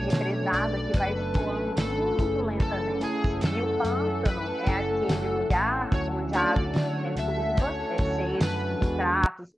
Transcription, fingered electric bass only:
0.12 0.45 B2 loud
0.52 0.86 B1 loud
0.94 1.35 F#1 loud
1.35 1.69 A1 medium
1.77 2.10 G#1 medium
2.18 3.03 F#1 loud
3.24 3.39 F#1 medium
3.43 3.76 F#2 loud
3.84 4.51 F#2 medium
4.67 5.00 F#1 medium
5.08 5.42 F#1 medium
5.50 5.84 A1 medium
5.92 6.43 D2 loud
6.56 6.71 D2 medium
6.74 7.17 D3 loud
7.16 7.82 D2 medium
7.99 8.32 D2 medium
8.40 8.74 F#2 medium
8.82 9.26 E2 loud

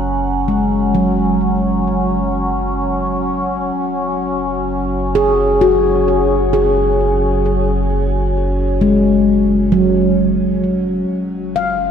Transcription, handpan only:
0.00 0.91 F#5 soft
0.48 1.37 G#3 medium
0.95 3.22 F#3 medium
5.15 6.03 G#4 medium
5.61 6.49 F#4 medium
6.53 8.77 G#4 medium
8.81 9.68 G#3 medium
9.72 11.28 F#3 medium
11.56 11.90 F5 soft

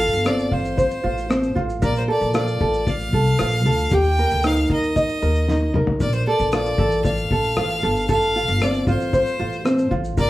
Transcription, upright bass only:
0.13 0.45 G1 medium
0.52 0.84 A1 medium
1.04 1.47 A1 medium
1.56 1.78 A1 medium
1.83 2.04 A#1 medium
2.21 2.53 A#1 medium
2.61 3.13 A1 medium
3.13 3.35 C2 medium
3.40 3.66 A#1 medium
3.66 3.87 D2 medium
3.92 4.24 D#2 loud
4.31 4.63 D2 medium
4.70 5.02 D#2 medium
5.22 5.75 D#2 medium
5.75 5.96 A1 medium
6.00 6.22 A#1 medium
6.40 6.72 A#1 medium
6.78 7.21 A1 medium
7.31 7.52 A#1 medium
7.57 7.78 A1 medium
7.83 8.09 G1 medium
8.09 8.41 A1 medium
8.48 8.80 G1 medium
8.87 9.19 A1 medium
9.40 9.82 A1 medium
9.92 10.13 A1 medium
10.18 10.29 A#1 loud

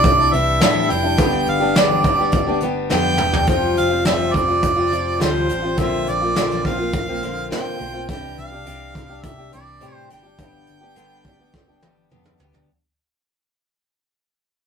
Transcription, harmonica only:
0.00 0.34 D5 medium
0.33 0.92 E5 medium
0.90 1.47 G5 medium
1.49 1.80 F5 medium
1.79 2.63 D5 medium
2.93 3.45 G5 loud
3.49 3.75 G5 medium
3.78 4.04 F5 medium
4.06 4.35 E5 medium
4.33 5.20 D5 medium
5.21 5.81 C5 medium
5.79 6.10 E5 medium
6.08 6.65 D5 medium
6.66 7.47 F5 medium
7.52 8.05 G5 medium
8.10 8.36 G5 medium
8.39 9.25 F5 medium
9.23 9.52 E5 medium
9.53 9.94 D5 medium
9.94 10.06 C5 medium
10.11 12.07 G5 medium

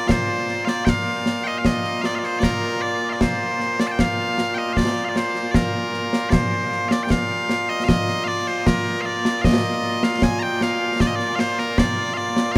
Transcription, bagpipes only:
0.00 12.57 A#2 medium
0.00 12.57 A#3 medium
0.00 12.57 F4 medium
0.08 0.65 C5 loud
0.08 0.11 F5 loud
0.65 0.85 D5 medium
0.65 0.69 F5 medium
0.85 1.44 F5 loud
0.85 0.89 G5 loud
1.44 1.58 D#5 medium
1.44 1.47 G5 medium
1.58 1.66 F5 medium
1.66 2.02 D#5 medium
2.02 2.15 D5 loud
2.02 2.05 F5 loud
2.15 2.25 D5 medium
2.15 2.19 F5 medium
2.25 2.39 C5 medium
2.39 2.44 D5 medium
2.44 2.82 A#4 medium
2.82 3.10 D5 medium
3.10 3.21 D5 medium
3.10 3.13 F5 medium
3.21 3.80 C5 medium
3.80 3.87 D5 medium
3.87 3.92 A5 medium
3.92 4.00 G5 medium
4.00 4.54 F5 loud
4.54 4.73 D#5 medium
4.54 4.58 G5 medium
4.73 5.05 D5 medium
4.73 4.77 F5 medium
5.05 5.09 F5 medium
5.09 5.17 D5 medium
5.17 5.51 C5 medium
5.51 6.30 A#4 medium
5.51 5.55 D5 medium
6.30 6.89 C5 medium
6.30 6.33 D5 medium
6.89 7.03 D5 medium
6.89 6.92 F5 medium
7.03 7.11 G5 medium
7.11 7.69 F5 loud
7.69 7.84 D#5 medium
7.84 7.89 F5 loud
7.89 8.24 D#5 loud
8.24 8.47 D5 loud
8.24 8.28 F5 loud
8.47 8.67 C5 loud
8.67 9.01 A#4 medium
9.01 9.06 F5 medium
9.06 9.42 D5 medium
9.42 10.04 D#5 medium
9.42 9.45 F5 medium
10.04 10.23 F5 loud
10.23 10.39 G#5 loud
10.39 10.62 G5 loud
10.39 10.43 A#5 loud
10.62 11.01 F5 loud
11.01 11.07 D5 loud
11.07 11.15 D#5 medium
11.15 11.36 D5 loud
11.36 11.40 F5 loud
11.40 11.59 C5 loud
11.59 11.79 A#4 medium
11.79 12.14 D5 loud
12.14 12.52 D5 medium
12.14 12.17 F5 medium
12.52 12.56 F5 loud

